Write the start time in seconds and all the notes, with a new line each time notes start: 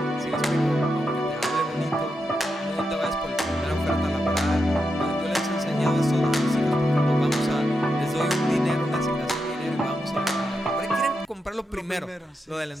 Already playing: B3 F#4 D5
0.20 muted clean electric guitar stroke
0.33 D3 A3 B3 E4 F#4 B4 D5
0.45 clap
0.69 D3 A3 B3 E4 F#4
0.82 F#4 B4 D5
1.07 F#4 B4 D5
1.43 F#4 B4 C#5, clap
1.68 D3 A3 B3 E4 F#4
1.80 muted clean electric guitar stroke
1.92 G3 E4 G4 D5
2.17 muted clean electric guitar stroke
2.29 E4 G4 D5
2.42 clap
2.78 E4 G4 D5
3.03 E4 G4 D5
3.39 E2 G3 B3 D4 E4 F#4 G4 D5, clap
3.64 E2 G3 B3 D4 F#4
3.77 muted clean electric guitar stroke
3.89 E2 G3 B3 D4 E4 F#4 G4 D5
4.14 muted clean electric guitar stroke
4.26 E2 G3 B3 D4 E4 G4 D5 F#5
4.38 clap
4.63 E2 G3 B3 D4 F#4
4.75 E4 G4 D5
5.00 E4 G4 D5
5.36 E4 G4 D5, clap
5.60 D3 A3 B3 E4 F#4
5.74 muted clean electric guitar stroke
5.86 B3 F#4 B4 D5
6.11 muted clean electric guitar stroke
6.23 F#4 B4 D5
6.34 clap
6.72 F#4 B4 D5
6.97 F#4 B4 D5
7.33 D3 A3 B3 E4 F#4 B4 D5, clap
7.58 D3 A3 B3 E4 F#4
7.71 muted clean electric guitar stroke
7.82 D3 A3 B3 E4 F#4 B4 D5
8.07 muted clean electric guitar stroke
8.19 D3 A3 B3 E4 F#4 B4 D5
8.32 clap
8.56 D3 A3 B3 E4 F#4
8.69 F#4 B4 D5
8.93 F#4 B4 D5
9.30 F#4 B4 D5, clap
9.54 D3 A3 B3 E4 F#4
9.67 muted clean electric guitar stroke
9.79 G3 E4 G4 D5
10.04 muted clean electric guitar stroke
10.16 E4 G4 D5
10.28 clap
10.65 E4 G4 D5
10.90 E4 G4 C#5